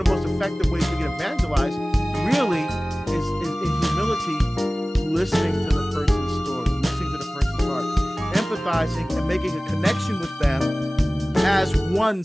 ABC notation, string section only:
X:1
M:4/4
L:1/8
Q:"Swing 16ths" 1/4=80
K:Fdor
V:1 name="String section"
[cc']4 [ee']4 | [ff']6 [_g_g']2 | [ff']8 | [gg']6 [_g_g']2 |]